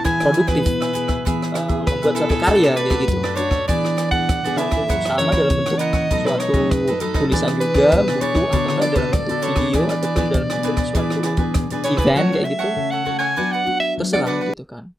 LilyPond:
<<
  \new Staff \with { instrumentName = "Soprano saxophone" } { \time 4/4 \key e \mixolydian \tempo 4 = 99 gis''8. b'4. r8. b'8 a'8~ | a'8 b'4 cis''8 d''8. fis''8. e''8~ | e''8 cis''4 dis''8. b'16 cis''8 b'8 a'8 | r8 b'4 cis''4 d''16 b'16 d''8 cis''8 |
d''2. r8 cis''16 b'16 | \key fis \minor cis''8 e''8. fis''8 gis''8 fis''8 e''8 d''16 b'8 | }
  \new Staff \with { instrumentName = "Cavaquinho" } { \time 4/4 \key e \mixolydian <e' gis' b' e''>8 <e' gis' b' e''>16 <e' gis' b' e''>16 r16 <gis' b' e''>16 <e' gis' b' e''>16 <gis' b' e''>16 <e' gis' b' e''>8 <e' gis' b' e''>16 <gis' b' e''>8 <gis' b' e''>16 <e' gis' b' e''>16 <e' gis' b' e''>16 | <d' a' b' d''>8 <d' a' b' d''>16 <d' a' b' d''>16 r16 <a' b' d''>16 <d' a' b' d''>16 <a' b' d''>16 <e' gis' b' d''>8 <e' gis' b' d''>16 <gis' b' d''>8 <gis' b' d''>16 <e' gis' b' d''>16 <e' gis' b' d''>16 | <e' ais' cis'' fis''>8 <e' ais' cis'' fis''>16 <e' ais' cis'' fis''>16 r16 <ais' cis'' fis''>16 <e' ais' cis'' fis''>16 <ais' cis'' fis''>16 <dis' a' b' dis''>8 <dis' a' b' dis''>16 <a' b' dis''>8 <a' b' dis''>16 <dis' a' b' dis''>16 <dis' a' b' dis''>16 | <e' gis' b' d''>8 <e' gis' b' d''>16 <e' gis' b' d''>16 r16 <gis' b' d''>16 <e' gis' b' d''>16 <gis' b' d''>16 <d' a' b' d''>8 <d' a' b' d''>16 <a' b' d''>8 <a' b' d''>16 <d' a' b' d''>16 <d' a' b' d''>16 |
<e' gis' b' d''>8 <e' gis' b' d''>16 <e' gis' b' d''>16 r16 <gis' b' d''>16 <e' gis' b' d''>16 <gis' b' d''>16 <e' gis' b' d''>8 <e' gis' b' d''>16 <gis' b' d''>8 <gis' b' d''>16 <e' gis' b' d''>16 <e' gis' b' d''>16 | \key fis \minor <fis' a' cis'' fis''>16 <a' cis'' fis''>16 r16 <a' cis'' fis''>8 <a' cis'' fis''>16 <fis' a' cis'' fis''>16 <a' cis'' fis''>16 <d' b' d'' fis''>16 <b' d'' fis''>16 r8. <b' d'' fis''>16 <d' b' d'' fis''>16 <b' d'' fis''>16 | }
  \new Staff \with { instrumentName = "Nylon-string guitar" } { \time 4/4 \key e \mixolydian << { <b e' gis'>8. <b e' gis'>8. <b e' gis'>16 r16 <b e' gis'>8 r16 <b e' gis'>8 <b e' gis'>8. | <a d' fis'>8. <a d' fis'>8. <a d' fis'>16 r16 <b d' gis'>8. <b d' gis'>8 <b d' gis'>8 <e bes cis'>16~ | <e bes cis'>8 <e ais cis'>8. <e ais cis'>8. <fis a dis'>8. <fis a dis'>8. <fis a dis'>8 | <b d' gis'>8. <b d' gis'>8. <b d' gis'>16 r16 <b fis' a'>8. <b fis' a'>8 <b fis' a'>8 <b d' gis'>16~ |
<b d' gis'>8. <b d' gis'>8. <b d' gis'>16 r16 <b d' gis'>8 r16 <b d' gis'>8 <b d' gis'>8. | \key fis \minor <a cis' a'>4 <a cis' a'>8 <a cis' a'>16 r16 <b d' fis'>8 <b d' fis'>8. <b d' fis'>8. | } \\ { e4 b,4 e4 b,4 | b,4 fis,4 e4 r4 | fis,4 cis4 b,4 fis,4 | e4 b,4 d4 d4 |
e4 b,4 e4 b,4 | fis4 cis4 fis4 fis4 | } >> }
  \new DrumStaff \with { instrumentName = "Drums" } \drummode { \time 4/4 <hh bd ss>16 <hh ss>16 hh16 <hh bd ss>16 <hh bd>16 <hh ss>16 hh16 <hh bd ss>16 <hh bd>16 ss16 <hh ss>16 <hh bd>16 <hh bd ss>16 hh16 hh16 <bd ss>16 | <hh bd ss>16 <hh ss>16 hh16 <hh bd ss>16 <hh bd>16 ss16 hh16 <bd ss>16 <hh bd>16 ss16 <hh ss>16 <hh bd>16 <hh bd ss>16 hh16 hh16 <hh bd ss>16 | <hh bd ss>16 <hh ss>16 hh16 <hh bd ss>16 <hh bd>16 <hh ss>16 hh16 <hh bd ss>16 <hh bd>16 ss16 <hh ss>16 <hh bd>16 <hh bd ss>16 hh16 hh16 <bd ss>16 | <hh bd ss>16 <hh ss>16 hh16 <hh bd ss>16 <hh bd>16 ss16 hh16 <bd ss>16 <hh bd>16 ss16 <hh ss>16 <hh bd>16 <hh bd ss>16 hh16 hh16 <hh bd ss>16 |
<hh bd ss>16 <hh ss>16 hh16 <hh bd ss>16 <hh bd>16 <hh ss>16 hh16 <hh bd ss>16 <hh bd>16 ss16 <hh ss>16 <hh bd>16 <hh bd ss>16 hh16 hh16 <bd ss>16 | r4 r4 r4 r4 | }
>>